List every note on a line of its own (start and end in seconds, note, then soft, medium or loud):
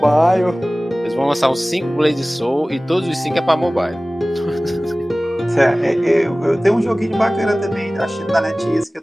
0.00 1.75 A#2 medium
0.00 1.20 G4 medium
0.04 0.61 F3 medium
0.04 0.33 A#3 medium
0.34 1.20 A#3 medium
0.62 1.79 F3 medium
0.62 0.90 G#4 medium
0.91 3.01 A#4 medium
1.21 1.50 A#3 soft
1.51 1.79 A#3 soft
1.80 2.39 C3 medium
1.80 2.38 F3 soft
1.80 2.08 F4 soft
2.09 2.65 F4 soft
2.40 2.69 F3 medium
2.70 3.61 C3 medium
2.70 3.30 C4 soft
2.70 3.58 E4 soft
3.01 3.29 G4 soft
3.30 3.57 C4 medium
3.30 4.80 G4 medium
3.62 5.39 F2 medium
3.62 3.92 F4 soft
3.93 4.53 F4 medium
4.21 5.68 F3 soft
4.21 5.09 G#4 medium
4.54 4.82 F4 soft
4.84 5.37 F4 soft
5.10 5.39 A#4 medium
5.39 6.55 A#2 medium
5.39 7.13 F4 medium
5.70 5.96 F3 soft
5.97 7.13 F3 medium
6.26 6.55 C3 soft
6.57 6.84 A#2 medium
6.84 7.13 G#2 medium
7.13 8.01 G2 medium
7.13 7.70 G3 soft
7.13 7.43 A#3 medium
7.13 7.71 G4 loud
7.44 8.84 A#3 soft
7.71 8.84 G3 medium
7.71 7.99 A#4 medium
8.00 8.30 G2 medium
8.00 8.28 C5 loud
8.29 8.59 G#2 medium
8.29 8.84 C#5 loud
8.58 8.84 A#2 medium
8.58 8.84 F4 medium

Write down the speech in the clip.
mobile. Eles vão lançar uns 5 Blade Soul e todos os 5 é para mobile. É, é, é, eu tenho um joguinho bacana também da China da NetEase, que eu